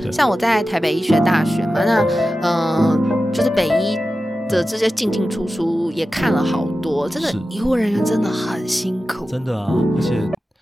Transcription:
Already playing: B2 F#3 A3 D4 B4
0.24 B4
0.53 A4
0.82 F#4
1.09 A#2 E3 G#3 D4 F5
1.76 D5
1.97 C5
2.18 E5
2.76 A2 G3 B3
2.81 C4
3.11 C5
3.39 D5
3.70 E5
5.07 G3 A3 B3
6.17 F#2 E3
6.25 A3 C4
7.95 B2 F#3 A3
7.99 D#4
9.68 E2 B2
9.73 G3 A3 D4
9.80 F#4
10.04 B4

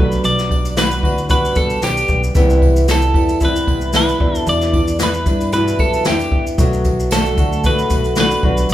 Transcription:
Already playing: B1 F#3 B3 D4 F#4 B4
0.00 B2 G3
0.12 shaker
0.23 B1 F#3 D5, tambourine, shaker
0.39 snare, shaker
0.49 D4, kick, tambourine
0.65 tambourine, shaker
0.76 G3 B3 D4 F#4 B4, snare, tambourine, shaker
0.91 shaker
1.03 D2 B3 D4 E4 F#4, kick, tambourine
1.18 shaker
1.29 B2 G3 B3 D4 F#4 B4, kick, tambourine, shaker
1.45 tambourine, shaker
1.55 C2 B3 A4, kick, tambourine, shaker
1.70 tambourine, shaker
1.81 B1 G3 B3 D4 G4, snare, tambourine, shaker
1.97 tambourine, shaker
2.08 B1 B3, kick, shaker
2.23 shaker
2.34 C2 C3 E3 G3 B3 E4, kick, tambourine, shaker
2.50 shaker
2.60 E4, kick, tambourine
2.76 tambourine, shaker
2.87 E3 G3 B3 E4, snare, tambourine, shaker
2.91 A4
3.02 shaker
3.13 E2 G3 B3 E4 G4, kick, tambourine
3.29 tambourine, shaker
3.40 C3 E3 G3 B3 E4, kick, tambourine, shaker
3.45 B4
3.56 tambourine, shaker
3.67 C2 B3, kick, tambourine
3.81 shaker
3.93 E3 G3 B3 E4 B4, snare, tambourine, shaker
4.09 tambourine, shaker
4.19 E2 B2 E3 G3 B3 D4 E4, kick
4.35 A4, shaker
4.47 E2 B3 D5, tambourine, shaker
4.61 snare, shaker
4.73 E3 G3 D4 E4, kick, tambourine
4.88 tambourine, shaker
4.99 E3 G3 B3 D4 E4, snare, tambourine, shaker
5.03 B4
5.14 shaker
5.26 G2 E3 G3 D4 E4 G4, kick, tambourine, shaker
5.41 tambourine, shaker
5.52 E2 B2 E3 G3 D4 E4 B4, tambourine, shaker
5.68 shaker
5.78 F#2 B3 A4, kick, tambourine
5.93 tambourine, shaker
6.05 E2 E3 G3 D4 E4 G4, snare, tambourine, shaker
6.19 tambourine, shaker
6.31 E2 B3, kick
6.47 shaker
6.58 B1 B2 F#3 A3 D4 F#4, kick, tambourine, shaker
6.73 shaker
6.85 D4, kick, tambourine, shaker
7.00 shaker
7.10 F#3 A3 A4, snare, tambourine, shaker
7.14 A3 D4 F#4
7.26 shaker
7.37 D2 A3 D4 F#4, kick, tambourine, shaker
7.53 shaker
7.63 B2 F#3 A3 D4 F#4 B4, kick, tambourine, shaker
7.79 shaker
7.89 B1 A3, kick, tambourine, shaker
8.04 tambourine, shaker
8.16 F#3 A3 D4, snare, tambourine, shaker
8.20 D4 F#4 B4
8.31 tambourine, shaker
8.43 B1 B2 F#3 G3 B3 D4 F#4, kick
8.57 shaker
8.69 B1 F#3, tambourine, shaker

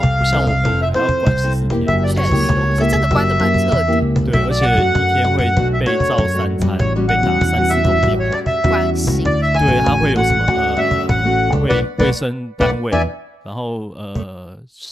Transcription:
Already playing: C4 A4 F5
0.03 C2 C3, cajon bass, cajon slap
0.33 C4 E4 A4, cajon slap
0.47 F5, cajon bass
0.64 F1 F3 C4 E4 A4, cajon bass, cajon slap
0.82 E5
0.94 C4 E4 A4 C5, cajon slap
1.09 cajon bass
1.26 C2 C3, cajon bass, cajon slap
1.43 C4 E4 A4
1.56 cajon slap
1.67 E1 A#3 E4 G4, cajon bass, cajon slap
1.87 F#1 F#3 E5, cajon bass, cajon slap
2.03 D5
2.17 C#5, cajon slap
2.29 C#2 A#3 E4 G4, cajon bass
2.49 C#2 C#3, cajon bass, cajon slap
2.78 A#3 E4 G4 E5, cajon slap
2.93 cajon bass
3.10 F#1 F#3 A#3 E4 G4, cajon bass, cajon slap
3.27 cajon slap
3.40 F#2 A#3 E4 G4, cajon slap
3.54 cajon bass
3.72 E2 C#3, cajon bass, cajon slap
3.88 A#3 E4 G4, cajon slap
4.01 C#2, cajon slap
4.16 cajon bass, cajon slap
4.32 B1 B2 A3 D4 F#4 E5, cajon bass, cajon slap
4.50 D5
4.62 F#5, cajon slap
4.74 F#2 A3 D4 F#4, cajon bass
4.94 F#2, cajon bass, cajon slap
5.24 A3 D4 F#4, cajon slap
5.38 F#5, cajon bass
5.56 B1 B2 A3 D4 F#4, cajon bass, cajon slap
5.73 E5, cajon slap
5.86 A3 D4 F#4 C#5, cajon slap
6.00 cajon bass
6.18 F#2, cajon bass, cajon slap
6.34 A3 D4 F#4
6.48 cajon slap
6.59 F#2 G3 C#4 F#4, cajon bass, cajon slap
6.79 A1 A2 C#5, cajon bass, cajon slap
6.96 G3 C#4 F#4
7.08 G3 C#4 F#4 F#5, cajon slap
7.20 E2 G3 C#4 F#4, cajon bass
7.41 E2 E3, cajon bass, cajon slap
7.56 G3 C#4 F#4
7.70 E5, cajon slap
7.84 G3 C#4 F#4, cajon bass
8.02 A1 A2 G3 C#4 F#4, cajon bass, cajon slap
8.19 C#5
8.32 D5, cajon slap
8.46 E5, cajon bass
8.63 E2 E3 G3 C#4 F#4, cajon bass, cajon slap
8.93 cajon slap
9.04 C#2 A3 C#4 F#4, cajon bass, cajon slap
9.25 D2 D3 D5, cajon bass, cajon slap
9.42 E5
9.54 G#5, cajon slap
9.65 A1 A3 C#4 F#4, cajon bass
9.86 A1 A2, cajon bass, cajon slap
10.15 A3 C#4 F#4 F#5, cajon slap
10.30 cajon bass
10.47 D2 D3 A3 C#4 F#4, cajon bass, cajon slap
10.76 A3 C#4 F#4 E5, cajon slap
10.91 cajon bass
11.08 A1 A2 F#5, cajon bass, cajon slap
11.25 A3 C#4 F#4
11.50 C#2 D4 A4 C#5, cajon bass, cajon slap
11.69 B1 A3 B3 D4 B4 D5 F#5, cajon bass, cajon slap
11.98 B1 A3 B3 D4 B4 D5 F#5, cajon bass, cajon slap
12.60 B1 A3 B3 D4 B4 D5 F#5, cajon bass, cajon slap
12.92 E2 B3 D4 E4 D5 E5 G#5, cajon bass, cajon slap
14.15 A3, cajon bass

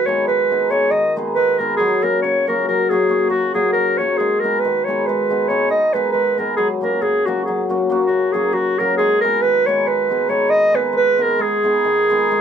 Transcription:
Already playing: D#3
0.06 G#3 B3 D#4 G#4 C#5
0.28 G#3 B4
0.51 G#3 B3 D#4 G#4
0.70 G#3 B3 D#4 G#4 C#5
0.91 D#3 D#5
1.16 G#3 B3 D#4 G#4
1.34 G#3 B4
1.58 G#3 B3 D#4 G#4 A#4
1.77 F#3 G#4
2.02 F#3 A#3 C#4 F#4 A#4
2.22 C#3 C#5
2.47 F#3 A#3 C#4 F#4 A#4
2.68 F#3 A#4
2.90 F#3 A#3 C#4 F#4 G#4
3.09 F#3 A#3 C#4 F#4
3.29 C#3 F#4
3.54 F#3 A#3 C#4 F#4 G#4
3.73 F#3 A#4
3.98 F#3 A#3 C#4 F#4 C#5
4.18 G#3 G#4
4.40 G#3 A#4
4.44 B3 D#4 G#4
4.60 B4
4.65 D#3
4.85 G#3 B3 D#4 C#5
4.90 G#4
5.07 G#3 B4
5.30 G#3 B3 D#4 G#4
5.48 G#3 B3 D#4 G#4 C#5
5.69 D#3 D#5
5.93 G#3 B3 D#4 G#4 B4
6.12 G#3 B4
6.38 G#3 B3 D#4 G#4 A#4
6.57 F#3 G#4
6.81 F#3 A#3 C#4 F#4 A#4
7.02 C#3 G#4
7.25 F#3 A#3 C#4 F#4
7.45 F#3 G#4
7.69 F#3 A#3 C#4 F#4
7.90 F#3 A#3 C#4 F#4
8.07 C#3 F#4
8.32 F#3 A#3 C#4 F#4 G#4
8.53 F#3 F#4
8.79 F#3 A#3 C#4 F#4 A#4
8.97 G#3 G#4
9.21 G#3 B3 A#4
9.25 D#4 G#4
9.41 D#3 B4
9.66 G#3 B3 D#4 G#4 C#5
9.87 G#3 B4
10.09 G#3 B3 D#4 G#4
10.28 G#3 B3 D#4 G#4 C#5
10.48 D#3 D#5
10.72 G#3 B3 D#4 G#4 B4
10.93 G#3 B4
11.18 G#3 B3 D#4 G#4
11.22 A#4
11.39 G#3 G#4
11.64 G#3 B3 D#4 G#4
11.85 D#3
12.10 G#3 B3 D#4 G#4
12.31 G#3

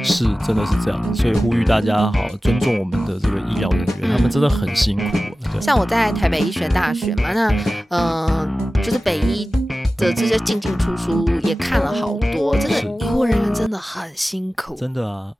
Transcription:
0.09 F3, snare, closed hi-hat
0.25 F1, muted clean electric guitar stroke, kick
0.40 G1, open hi-hat
0.56 G#1 G3
0.71 A#1 F3, kick, closed hi-hat
1.03 G#3, closed hi-hat
1.19 F2, muted clean electric guitar stroke, kick
1.34 G#3, muted slap bass stroke, snare, closed hi-hat
1.51 F2
1.65 muted clean electric guitar stroke, kick, open hi-hat
1.82 A#3
1.98 G#3, muted slap bass stroke, closed hi-hat
2.14 A#2, kick, snare
2.29 muted clean electric guitar stroke, closed hi-hat
2.45 G#2 G#3, kick, snare
2.60 G#2, snare, closed hi-hat
2.92 G#1 A#3, open hi-hat
3.24 A#1, kick, closed hi-hat
3.40 muted clean electric guitar stroke
3.55 G#3, closed hi-hat
3.71 F2 G#3, kick
3.87 muted slap bass stroke, muted clean electric guitar stroke, snare, closed hi-hat
4.03 F2
4.18 A#3, kick, closed hi-hat
4.34 A#3
4.50 G#3, muted slap bass stroke, kick, closed hi-hat
4.66 A#2, muted clean electric guitar stroke, snare
4.81 kick, closed hi-hat
4.98 G#2 G#3, snare
5.13 G#2 F3, snare, closed hi-hat
5.29 muted clean electric guitar stroke
5.45 G#1, open hi-hat
5.60 G#3
5.76 A#1 F3, kick, closed hi-hat
6.08 G#3, closed hi-hat
6.23 F2, muted clean electric guitar stroke, kick
6.39 G#3, muted slap bass stroke, snare, closed hi-hat
6.56 F2
6.70 muted clean electric guitar stroke, kick, closed hi-hat
6.87 A#3
7.02 G#3, muted slap bass stroke, closed hi-hat
7.18 A#2, kick, snare
7.33 muted clean electric guitar stroke, closed hi-hat
7.49 G#2 G#3, kick
7.65 G#2, snare, closed hi-hat
7.97 A#1 A#3, open hi-hat
8.28 C2, kick, closed hi-hat
8.44 muted clean electric guitar stroke
8.59 G3, closed hi-hat
8.75 G2 G3, kick
8.91 muted clean electric guitar stroke, muted slap bass stroke, snare, closed hi-hat
9.07 G2
9.21 A#3, kick, open hi-hat
9.38 G3
9.54 C4, muted slap bass stroke, kick, closed hi-hat
9.70 C3, muted clean electric guitar stroke, snare
9.85 kick, closed hi-hat
10.01 A#2 A#3, snare
10.17 A#2 A#3, snare
10.32 A#1, muted clean electric guitar stroke
10.49 snare
10.64 C2 G3, snare
10.79 A#1 F3, kick, closed hi-hat
11.11 G#3, closed hi-hat
11.27 F2, muted clean electric guitar stroke, kick
11.43 G#3, muted slap bass stroke, snare, closed hi-hat
11.59 F2
11.73 C#4, muted clean electric guitar stroke, kick, open hi-hat
11.88 G#3 A#3
12.06 G#3, muted slap bass stroke, closed hi-hat
12.19 A#2 A#3, kick, snare
12.36 C#4, muted clean electric guitar stroke, closed hi-hat
12.53 G#2 G#3, kick, snare
12.68 G#2 A#3, snare, closed hi-hat
12.83 G#3
13.00 G#1 A#3, open hi-hat
13.32 A#1, kick, closed hi-hat
13.47 G#3, muted clean electric guitar stroke
13.63 G#3, closed hi-hat

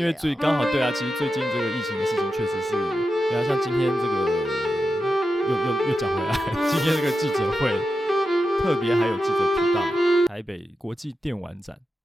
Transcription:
0.40 D4
0.62 C5
0.82 A#4
1.21 A4
1.41 C5
1.59 A#4
1.97 A4
2.18 G4
2.34 A4
2.72 G4
2.93 F4
3.11 A4
3.50 G4
3.70 F4
3.88 G4
4.27 A4
4.48 A#4
4.65 A4
5.03 G4
5.22 F4
5.40 G4
5.79 A4
6.01 G4
6.17 E4
6.55 D4
6.77 A#4
6.95 A4
7.34 G4
7.52 A#4
7.71 A4
8.09 G4
8.28 F4
8.46 G4
8.84 F4
9.01 E4
9.19 G4
9.57 F4
9.76 E4
9.93 F4

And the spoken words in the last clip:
因为最刚好对啊，其实最近这个疫情的事情确实是对啊，像今天这个又又又讲回来，今天这个记者会特别还有记者提到台北国际电玩展